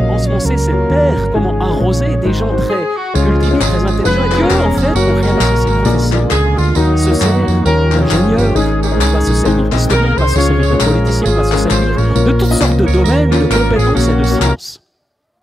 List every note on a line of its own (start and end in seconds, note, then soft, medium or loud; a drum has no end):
0.00 0.38 A#1 medium
0.00 2.21 C#3 medium
0.00 1.33 F#3 medium
0.00 0.49 A#3 medium
0.00 1.33 A#3 medium
0.00 1.34 A#3 medium
0.00 1.33 C#4 medium
0.00 2.23 C#4 medium
0.00 0.46 F4 medium
0.00 0.47 F#4 medium
0.00 0.47 C#5 medium
0.00 0.28 D#5 medium
0.00 2.21 F5 medium
0.27 0.47 C#5 medium
0.45 0.83 C#2 medium
0.45 1.37 A#4 medium
0.72 1.21 A#3 medium
0.72 1.21 F4 medium
0.72 1.21 F#4 medium
0.72 1.21 C#5 medium
0.90 1.13 D#2 medium
1.16 1.32 G1 medium
1.35 1.73 G#1 medium
1.35 2.03 G#2 medium
1.35 2.25 F3 medium
1.35 1.64 G#3 medium
1.35 2.69 G#3 medium
1.35 1.64 C#4 medium
1.35 2.25 C#4 medium
1.35 1.64 F4 medium
1.35 1.82 G#4 medium
1.35 2.25 G#4 medium
1.35 1.64 C#5 medium
1.71 2.24 G#3 medium
1.71 2.25 C#4 medium
1.71 2.25 F4 medium
1.71 2.25 C#5 medium
1.80 2.18 A#1 medium
1.80 2.25 C#5 medium
2.25 2.63 G#1 medium
2.25 2.67 G#2 medium
2.25 2.70 D#3 medium
2.25 2.70 F#3 medium
2.25 2.47 G#3 medium
2.25 2.70 C4 medium
2.25 2.70 D#4 medium
2.25 2.47 D#4 medium
2.25 2.70 F#4 medium
2.25 2.47 F#4 medium
2.25 2.47 C5 medium
2.25 2.94 C5 medium
2.51 2.70 G#3 medium
2.51 2.70 D#4 medium
2.51 2.70 F#4 medium
2.51 2.70 C5 medium
2.70 2.95 G#4 medium
2.97 3.15 F#4 medium
3.14 3.54 C#2 medium
3.14 3.83 C#3 medium
3.14 4.93 F3 medium
3.14 3.43 G#3 medium
3.14 4.04 G#3 medium
3.14 4.01 G#3 medium
3.14 3.44 C#4 medium
3.14 4.04 C#4 medium
3.14 3.59 C#4 medium
3.14 3.59 F4 medium
3.14 3.44 F4 medium
3.14 4.04 G#4 medium
3.14 3.44 C#5 medium
3.14 tambourine medium
3.43 tambourine medium
3.51 4.03 G#3 medium
3.51 4.03 C#4 medium
3.51 4.03 F4 medium
3.51 4.05 C#5 medium
3.60 3.99 G#1 medium
3.60 4.02 C#4 medium
3.60 4.02 F4 medium
3.60 4.05 G#4 medium
3.60 clap medium
3.60 tambourine loud
3.88 tambourine medium
4.04 4.44 F1 medium
4.04 4.26 G#3 medium
4.04 4.94 B3 medium
4.04 4.27 C#4 medium
4.04 4.94 C#4 medium
4.04 4.27 F4 medium
4.04 4.94 G#4 medium
4.04 4.76 G#4 medium
4.04 4.27 B4 medium
4.04 4.39 B4 loud
4.04 tambourine medium
4.31 4.81 G#3 medium
4.31 4.81 B3 medium
4.31 4.81 C#4 medium
4.31 4.81 F4 medium
4.31 clap medium
4.31 tambourine soft
4.42 4.92 C#4 medium
4.42 4.77 A#4 loud
4.50 4.73 E1 loud
4.50 clap medium
4.50 tambourine medium
4.77 4.92 F1 loud
4.77 4.96 G#4 medium
4.77 tambourine medium
4.95 5.33 F#1 loud
4.95 5.84 C#3 medium
4.95 5.85 F#3 medium
4.95 5.24 A#3 medium
4.95 5.84 A#3 medium
4.95 5.24 C#4 medium
4.95 5.21 C#4 medium
4.95 5.21 F#4 medium
4.95 5.24 F#4 medium
4.95 5.85 F#4 medium
4.95 5.21 A#4 loud
4.95 5.24 C#5 medium
4.95 tambourine medium
5.22 6.08 C#4 medium
5.22 6.08 F#4 medium
5.22 6.08 A#4 medium
5.22 tambourine medium
5.31 5.83 A#3 medium
5.31 5.86 C#4 medium
5.31 5.86 F#4 medium
5.31 5.36 C#5 medium
5.38 5.63 A#1 medium
5.38 5.89 D#5 medium
5.38 clap loud
5.38 tambourine loud
5.67 5.83 G#1 medium
5.67 tambourine medium
5.85 6.24 A#1 loud
5.85 6.53 A#2 medium
5.85 6.75 D3 medium
5.85 6.75 G#3 medium
5.85 6.07 A#3 medium
5.85 7.64 A#3 medium
5.85 6.07 F4 medium
5.85 6.75 F4 medium
5.85 6.07 G#4 medium
5.85 6.07 D5 loud
5.85 tambourine medium
6.12 6.61 A#3 medium
6.12 6.61 F4 medium
6.12 6.61 G#4 medium
6.12 6.61 D5 medium
6.12 clap medium
6.12 tambourine soft
6.30 6.54 C#2 medium
6.30 6.55 G#4 medium
6.30 clap medium
6.30 tambourine medium
6.57 6.73 D2 medium
6.57 6.75 F4 medium
6.57 tambourine medium
6.75 7.14 D#2 loud
6.75 7.44 D#3 medium
6.75 7.65 D#3 medium
6.75 7.65 F#3 medium
6.75 7.62 F#3 medium
6.75 7.04 A#3 medium
6.75 7.20 A#3 medium
6.75 7.20 D#4 medium
6.75 7.04 D#4 medium
6.75 7.04 F#4 medium
6.75 7.65 F#4 medium
6.75 7.05 D#5 medium
6.75 tambourine medium
7.03 tambourine medium
7.11 7.65 A#3 medium
7.11 7.64 D#4 medium
7.11 7.65 F#4 medium
7.11 7.65 C#5 medium
7.20 7.44 F#2 medium
7.20 7.62 A#3 medium
7.20 7.62 D#4 medium
7.20 7.65 F#4 medium
7.20 clap medium
7.20 tambourine loud
7.48 7.63 F2 medium
7.48 tambourine medium
7.65 8.04 D#2 loud
7.65 8.34 D#3 medium
7.65 10.34 D#3 medium
7.65 8.55 F3 medium
7.65 7.87 G3 medium
7.65 8.00 C#4 medium
7.65 9.44 C#4 medium
7.65 7.87 D#4 medium
7.65 7.87 F4 medium
7.65 8.55 F4 medium
7.65 8.36 G4 medium
7.65 7.99 A#4 loud
7.65 7.87 C#5 medium
7.65 tambourine medium
7.92 8.41 F3 medium
7.92 8.42 D#4 medium
7.92 8.42 F4 medium
7.92 8.42 C#5 medium
7.92 clap medium
7.92 tambourine medium
8.00 8.51 C#4 medium
8.00 8.51 F4 medium
8.00 8.37 G#4 loud
8.11 8.33 F#1 medium
8.11 clap medium
8.11 tambourine medium
8.37 8.53 G1 medium
8.37 8.55 G4 medium
8.37 tambourine medium
8.55 9.01 G#1 loud
8.55 9.23 G#2 medium
8.55 8.84 G#3 medium
8.55 12.12 G#3 medium
8.55 8.81 C#4 medium
8.55 8.84 C#4 medium
8.55 8.82 D#4 medium
8.55 8.84 D#4 medium
8.55 8.81 G#4 loud
8.55 12.12 G#4 medium
8.55 8.84 C#5 medium
8.55 tambourine medium
8.82 9.68 C#4 medium
8.82 9.69 D#4 medium
8.82 9.68 G#4 medium
8.82 tambourine medium
8.92 9.44 G#3 medium
8.92 9.46 C#4 medium
8.92 9.45 D#4 medium
8.92 8.96 C5 medium
8.98 9.23 C2 medium
8.98 9.49 C#5 medium
8.98 clap loud
8.98 tambourine loud
9.27 9.43 A#1 medium
9.27 tambourine medium
9.45 9.68 G#1 loud
9.45 10.13 G#2 medium
9.45 9.67 G#3 medium
9.45 10.34 C4 medium
9.45 9.67 C4 medium
9.45 9.67 D#4 medium
9.45 9.67 C5 loud
9.45 tambourine medium
9.72 9.88 A#1 medium
9.72 10.21 G#3 medium
9.72 10.21 C4 medium
9.72 10.21 D#4 medium
9.72 10.21 D#5 medium
9.72 clap medium
9.72 tambourine medium
9.90 10.13 B1 medium
9.90 10.16 A#4 medium
9.90 clap medium
9.90 tambourine medium
10.17 10.33 C2 medium
10.17 10.35 C5 medium
10.17 tambourine soft
10.35 10.74 C#2 loud
10.35 11.03 C#3 medium
10.35 12.14 F3 medium
10.35 10.64 G#3 medium
10.35 10.64 C#4 medium
10.35 13.92 C#4 medium
10.35 10.64 F4 medium
10.35 10.80 F4 medium
10.35 11.22 G#4 medium
10.35 10.80 C#5 loud
10.35 10.64 C#5 medium
10.35 tambourine medium
10.63 tambourine medium
10.70 11.27 G#3 medium
10.70 11.27 C#4 medium
10.70 11.27 F4 medium
10.70 11.27 C#5 medium
10.80 11.19 A#1 medium
10.80 11.24 C#4 medium
10.80 11.24 F4 medium
10.80 11.25 A#4 medium
10.80 clap medium
10.80 tambourine loud
11.07 tambourine medium
11.24 11.64 G#1 medium
11.24 12.11 C#4 medium
11.24 11.97 F4 medium
11.24 11.66 G#4 medium
11.24 tambourine medium
11.52 12.01 G#3 medium
11.52 12.01 C#4 medium
11.52 12.01 F4 medium
11.52 12.01 A#4 medium
11.52 clap medium
11.52 tambourine soft
11.69 11.93 G#1 loud
11.69 11.97 C5 medium
11.69 clap medium
11.69 tambourine medium
11.97 12.13 A1 medium
11.97 12.84 F4 medium
11.97 12.84 A#4 medium
11.97 12.42 C#5 medium
11.97 tambourine soft
12.15 12.54 A#1 loud
12.15 12.83 A#2 medium
12.15 13.94 F3 medium
12.15 12.44 A#3 medium
12.15 14.56 A#3 medium
12.15 12.44 C#4 medium
12.15 12.44 F4 medium
12.15 14.56 A#4 medium
12.15 12.44 C#5 medium
12.15 tambourine medium
12.43 tambourine medium
12.50 13.07 A#3 medium
12.50 13.07 C#4 medium
12.50 13.07 F4 medium
12.50 13.07 D#5 medium
12.61 12.84 C2 medium
12.61 clap loud
12.61 tambourine loud
12.86 13.03 C#2 medium
12.86 13.03 A#4 medium
12.86 13.04 C#5 medium
12.86 tambourine medium
13.04 13.44 D#2 medium
13.04 13.30 A#4 medium
13.04 tambourine medium
13.31 13.81 A#3 medium
13.31 13.92 C#4 medium
13.31 13.81 C#4 medium
13.31 13.92 F4 medium
13.31 13.81 F4 medium
13.31 13.81 C#5 loud
13.31 clap medium
13.31 tambourine medium
13.50 13.73 G#1 medium
13.50 13.76 A#4 medium
13.50 clap medium
13.50 tambourine medium
13.76 13.93 A1 medium
13.76 13.94 G#4 medium
13.76 tambourine medium
13.94 14.34 A#1 loud
13.94 14.56 A#2 medium
13.94 14.56 F#3 medium
13.94 14.56 A#3 medium
13.94 14.24 A#3 medium
13.94 14.56 C#4 medium
13.94 14.24 C#4 medium
13.94 14.56 C#4 medium
13.94 14.40 F#4 medium
13.94 14.24 F#4 medium
13.94 14.24 C#5 medium
13.94 tambourine medium
14.24 tambourine medium
14.31 14.56 A#3 medium
14.31 14.56 C#4 medium
14.31 14.56 F#4 medium
14.31 14.56 C#5 medium
14.39 14.56 C2 medium
14.39 14.56 A#4 medium
14.39 clap medium
14.39 tambourine medium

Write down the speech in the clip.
ensemencer cette terre, comment arroser des gens très cultivés, très intelligents. Et Dieu, en fait, pour réaliser ces prophéties, se sert d'ingénieurs. Il va se servir d'historiens, il va se servir de politiciens, il va se servir de toutes sortes de domaines de compétences et de sciences.